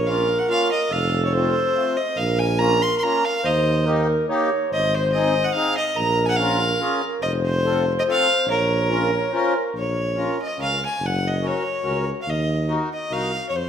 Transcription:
Already playing: tuba A#1, clarinet A#4
0.07 accordion A#3 C#4 F4, fiddle F5
0.39 fiddle F#5
0.48 accordion A#3 C#4 F4, fiddle F5
0.72 fiddle D#5
0.91 tuba F1, clarinet A4, fiddle F5
1.25 fiddle C#5
1.33 accordion A3 C4 F4, fiddle C5
1.74 accordion A3 C4 F4
1.97 fiddle D#5
2.16 tuba A#1, clarinet A#4, fiddle F5
2.39 fiddle G#5
2.58 accordion A#3 C#4 F4, fiddle A#5
2.82 fiddle C6
2.98 fiddle C6
3.02 accordion A#3 C#4 F4, fiddle A#5
3.25 fiddle F5
3.43 tuba D#2, clarinet C5, fiddle D#5
3.86 accordion A#3 D#4 G4, clarinet A#4
4.28 accordion A#3 D#4 G4, clarinet C#5
4.70 tuba G#1, clarinet C5, fiddle D#5
4.94 fiddle C5
5.12 accordion C4 D#4 G#4, fiddle D#5
5.44 fiddle F#5
5.54 accordion C4 D#4 G#4, fiddle F5
5.77 fiddle D#5
5.96 tuba A#1, clarinet A#4, fiddle A#5
6.25 fiddle F#5 G#5
6.36 accordion C#4 F4 A#4, fiddle F5
6.80 accordion C#4 F4 A#4, clarinet G#4
7.03 clarinet A#4
7.22 tuba F1, clarinet C5, fiddle D#5
7.45 fiddle C5
7.65 accordion C4 F4 A4
7.99 fiddle D#5
8.07 accordion C4 F4 A4, fiddle F5
8.46 tuba A#1, fiddle A#4, clarinet C#5
8.90 accordion C#4 F4 A#4, clarinet A#4
9.13 clarinet C#5
9.32 accordion C#4 F4 A#4, clarinet C5
9.56 clarinet A#4
9.74 tuba A#1, fiddle C#5
10.16 accordion C#4 F4 A#4
10.42 fiddle D#5
10.58 tuba C#2, accordion C#4 F4 A#4, fiddle F5
10.85 fiddle G#5
11.00 tuba F#1
11.06 fiddle F#5
11.28 fiddle D#5
11.42 accordion C#4 F#4 A#4
11.47 fiddle C#5
11.83 tuba C#2, accordion C#4 F#4 A#4
12.22 fiddle F5
12.26 tuba D#2, fiddle D#5
12.68 accordion D#4 F#4 A#4
12.93 fiddle D#5
13.10 tuba C2, accordion D#4 F#4 A#4, fiddle F5
13.49 tuba F2, fiddle C#5
13.56 fiddle C5

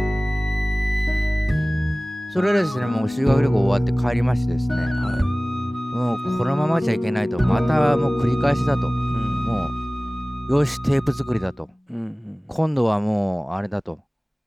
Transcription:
Already playing: upright bass G#1, steel-string acoustic guitar G#2 F#4, tin whistle B6
1.07 steel-string acoustic guitar D#4
1.49 upright bass D#2, tin whistle G#6
2.36 steel-string acoustic guitar G#3, tin whistle D#6
2.55 tin whistle F#6
2.59 tin whistle D#6
2.72 tin whistle C#6
2.76 tin whistle D#6
2.82 steel-string acoustic guitar B3
3.26 upright bass B1, steel-string acoustic guitar B2 A#4
4.70 steel-string acoustic guitar D#4, tin whistle F#6
4.87 tin whistle G#6
4.91 tin whistle F#6
5.04 tin whistle E6
5.08 tin whistle F#6
5.19 upright bass F#2, tin whistle D#6
5.74 tin whistle D#6
6.25 steel-string acoustic guitar F#3
6.82 steel-string acoustic guitar A#3
7.37 upright bass B1, steel-string acoustic guitar B2, tin whistle F#6
7.43 steel-string acoustic guitar F#3, tin whistle D#6
7.48 steel-string acoustic guitar A#3
7.53 steel-string acoustic guitar D#4
7.58 steel-string acoustic guitar A#4

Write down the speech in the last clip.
うんうんそれでですね、もう修学旅行終わって帰りましてですねうん、はい。もうこのままじゃいけないと、またもう繰り返しだと。うんもう、よし、テープ作りだと。うんうん今度はもう、あれだと。